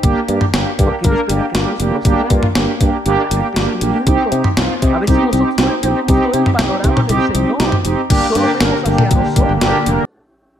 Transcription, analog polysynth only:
\new Staff \with { instrumentName = "Analog polysynth" } { \time 4/4 \key g \phrygian \tempo 4 = 119 <bes d' g'>8 <bes d' g'>8 <bes d' g'>8 <bes d' g'>8 <bes d' bes'>8 <bes d' g'>8 <bes d' g'>8 <bes d' g'>8 | <bes d' g'>8 <bes d' f'>8 <bes d' g'>8 <bes d' g'>8 <bes d' g'>8 <bes d' g'>8 <bes d' g'>8 <bes d' g'>8 | <c' ees' g'>8 <c' ees' g'>8 <c' ees' f'>8 <c' ees' g'>8 <c' ees' g'>8 <c' ees' g'>8 <c' ees' g'>8 <c' ees' g'>8 | <c' ees' g'>8 <c' ees' g'>8 <c' ees' g'>8 <c' ees' g'>8 <c' ees' g'>8 <c' ees' g'>8 <c' ees' g'>8 <c' ees' g'>8 |
<bes d' g'>8 <bes d' g'>8 <bes d' bes'>8 <bes d' g'>8 <bes d' g'>8 <bes d' g'>8 <bes d' g'>8 <bes d' bes'>8 | }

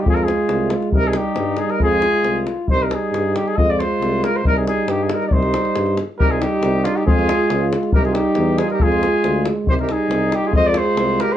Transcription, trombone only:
\new Staff \with { instrumentName = "Trombone" } { \time 2/4 \key c \minor \tempo 4 = 138 f'2 | ees'2 | f'4. r8 | ees'2 |
f'2 | ees'2 | ees'4. r8 | ees'2 |
f'2 | ees'2 | f'4. r8 | ees'2 |
f'2 | }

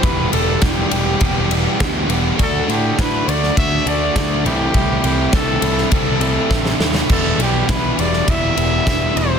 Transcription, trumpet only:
\new Staff \with { instrumentName = "Trumpet" } { \time 4/4 \key e \minor \tempo 4 = 102 b'8 a'8 g'2~ g'8 r8 | a'8 g'8 b'8 d''8 e''8 d''4 g'8~ | g'4 a'4 a'4. r8 | a'8 g'8 b'8 d''8 e''4. c''8 | }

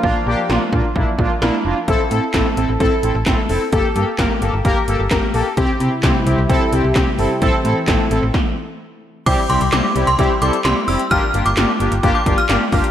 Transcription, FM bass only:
\new Staff \with { instrumentName = "FM bass" } { \clef bass \time 4/4 \key a \phrygian \tempo 4 = 130 bes,,16 r16 bes,,16 r16 bes,,16 r16 bes,16 r16 bes,,16 r16 bes,,16 r16 bes,,16 r16 f,,16 r16 | a,,16 r16 a,16 r16 a,,16 r16 a,,16 a,,16 a,,16 r16 a,,16 a,,16 a,,16 r16 f,,16 r16 | g,,16 r16 g,16 r16 g,,16 r16 g,,16 g,,16 g,,16 r16 g,,16 g,,16 g,,16 r16 bes,,16 r16 | c,16 r16 c16 r16 c,16 r16 c,16 c,16 c,16 r16 c,16 c,16 c,16 r16 g,,16 r16 |
a,,16 r16 a,16 r16 a,,16 r16 a,,16 a,,16 r2 | c,16 r16 c,16 c,16 c,16 r16 c,16 c,16 c,16 r16 c,16 r16 c,16 r16 f,,16 r16 | g,,16 r16 g,,16 g,,16 g,,16 r16 g,,16 g,,16 g,,16 r16 g,,16 r16 g,,16 r16 g,,16 r16 | }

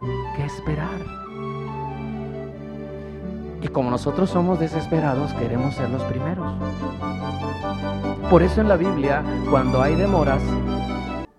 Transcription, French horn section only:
\new Staff \with { instrumentName = "French horn section" } { \time 6/8 \key g \major \tempo 4. = 97 << { r2. | r2. | r2. | r4 b16 r4 r16 b16 r16 |
r4 c'16 r4 r16 c'16 r16 | r4 c'16 r4 r16 c'16 r16 | r4 b16 r4 r16 b16 r16 | \key g \lydian d'2. |
e'2. | } \\ { r2. | r2. | r2. | r4 d16 r4 r16 d16 r16 |
r4 e16 r4 r16 e16 r16 | r4 a16 r4 r16 a16 r16 | r4 g16 r4 r16 g16 r16 | g2.~ |
g2. | } >> }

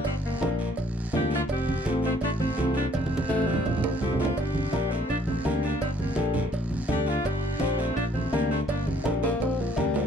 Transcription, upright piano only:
\new Staff \with { instrumentName = "Upright piano" } { \time 4/4 \key g \minor \tempo 4 = 167 r4 <bes d' bes'>8 r4. <bes d' f'>8 r8 | r4 <c' f' a'>8 r4. <c' f' a'>8 r8 | r4 <c' f' a'>8 r4. <c' f' a'>8 r8 | r4 <d' g' bes'>8 r4. <d' g' bes'>8 r8 |
r4 <d' g' a'>8 r4. <d' g' a'>8 r8 | r4 <d' g' c''>8 r4. <d' g' bes'>8 r8 | r4 <d' g' bes'>8 r4. <d' g' bes'>8 r8 | }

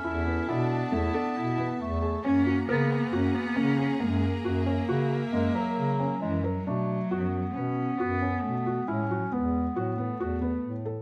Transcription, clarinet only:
\new Staff \with { instrumentName = "Clarinet" } { \time 5/4 \key fis \minor \tempo 4 = 136 cis'4 b2. a4 | ais1~ ais4~ | ais4. r8 gis8 fis4. gis8 fis8 | a4 b1 |
cis'4 b2.~ b8 r8 | }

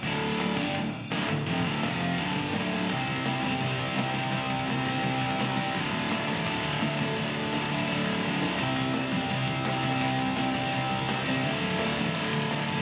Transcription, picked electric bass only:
\new Staff \with { instrumentName = "Picked electric bass" } { \clef bass \time 4/4 \key c \mixolydian \tempo 4 = 168 d,,4. g,,8 d,,8 r8 d,,8 d,,8 | f,,8 d,,8 f,,4 d,,8 g,,8 d,,4 | c,8 c,8 c,8 g,,8 c,8 c,8 c,8 c,8 | c,4 c,8 c,8 c,8 c,8 c,8 c,8 |
d,,8 d,,8 d,,8 a,,8 d,,8 d,,8 d,,8 d,,8 | d,,4 d,,8 d,,8 d,,8 d,,8 d,,8 d,,8 | c,8 c,8 c,8 g,,8 c,8 c,8 c,8 c,8 | c,4 c,8 c,8 c,8 c,8 c,8 c,8 |
d,,8 d,,8 d,,8 a,,8 d,,8 d,,8 d,,8 f,,8 | }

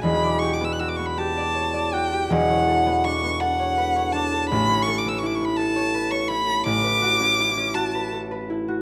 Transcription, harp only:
\new Staff \with { instrumentName = "Harp" } { \time 6/8 \key b \minor \tempo 4. = 54 <e,, e, fis' e''>16 d''16 g'16 b16 fis'16 b16 g'16 d''16 cis''16 d''16 fis'16 g'16 | <e,, e,>16 cis''16 a'16 b16 d'16 b16 a'16 cis''16 b'16 cis''16 d'16 a'16 | a,,16 cis''16 a'16 b16 e'16 b16 a'16 cis''16 b'16 cis''16 e'16 a'16 | a,,16 b'16 fis'16 cis'16 e'16 cis'16 fis'16 b'16 a'16 b'16 e'16 fis'16 | }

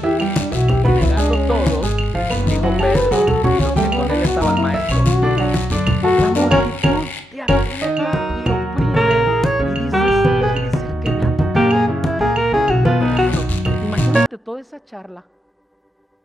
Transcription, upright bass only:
\new Staff \with { instrumentName = "Upright bass" } { \clef bass \time 4/4 \key fis \phrygian \tempo 4 = 185 e,4. b,,4. cis,4~ | cis,4. gis,,4 gis,,8 fis,,4~ | fis,,4. cis,4. cis,4~ | cis,4. fis,4 cis,8 b,,4~ |
b,,4. fis,4. fis,4 | fis,,8 r8 fis,,8 r4. fis,,8 r8 | \key ees \minor r4. ees,4. bes,,4~ | bes,,4. ees,4. aes,,4~ |
aes,,4. ees,4. ges,4~ | ges,4. des,4 des,8 ces,4~ | ces,4. fis,4. ais,,4 | }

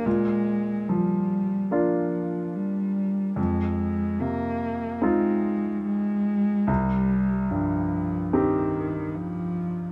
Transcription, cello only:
\new Staff \with { instrumentName = "Cello" } { \clef bass \time 4/4 \key bes \mixolydian \tempo 4 = 73 aes4 g4 f4 g4 | aes4 bes4 aes4 aes4 | g4 f4 ees4 f4 | }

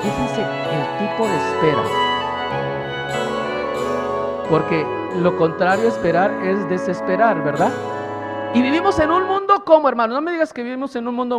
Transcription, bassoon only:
\new Staff \with { instrumentName = "Bassoon" } { \clef bass \time 3/4 \key a \major \tempo 4 = 97 cis4 e4 fis,4 | e,4 cis,4 d,4 | e,4 gis,8 r8 fis,4 | a,2. |
gis,2. | }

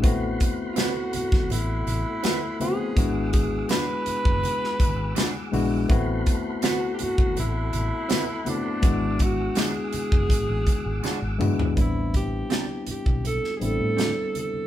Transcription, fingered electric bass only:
\new Staff \with { instrumentName = "Fingered electric bass" } { \clef bass \time 4/4 \key a \dorian \tempo 4 = 82 a,,8 r4 r16 g,,16 a,,8 a,,16 r4 r16 | gis,,4 r8. fis,,16 r8 gis,,8 r8 bes,,8 | a,,8 r4 r16 g,,16 a,,8 a,,16 r4 r16 | gis,,4 r8. fis,,16 gis,,16 a,,16 r16 gis,,16 r16 gis,,16 gis,8 |
a,,4 r8. b,,8 r16 a,,16 a,8 r8. | }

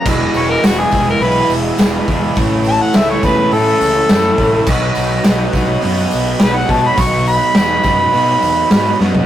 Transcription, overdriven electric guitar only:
\new Staff \with { instrumentName = "Overdriven electric guitar" } { \time 4/4 \key e \lydian \tempo 4 = 104 <e, b, e gis b e'>4 <e, b, e gis b e'>8 <e, b, e gis b e'>8 <e, b, e gis b e'>4 <e, b, e gis b e'>8 <e, b, e gis b e'>8 | <a, e a cis' e'>4 <a, e a cis' e'>8 <a, e a cis' e'>8 <a, e a cis' e'>4 <a, e a cis' e'>8 <a, e a cis' e'>8 | <b, fis b dis' fis'>4 <b, fis b dis' fis'>8 <b, fis b dis' fis'>8 <b, fis b dis' fis'>4 <b, fis b dis' fis'>8 <b, fis b dis' fis'>8 | <b, fis b dis' fis'>4 <b, fis b dis' fis'>8 <b, fis b dis' fis'>8 <b, fis b dis' fis'>4 <b, fis b dis' fis'>8 <b, fis b dis' fis'>8 | }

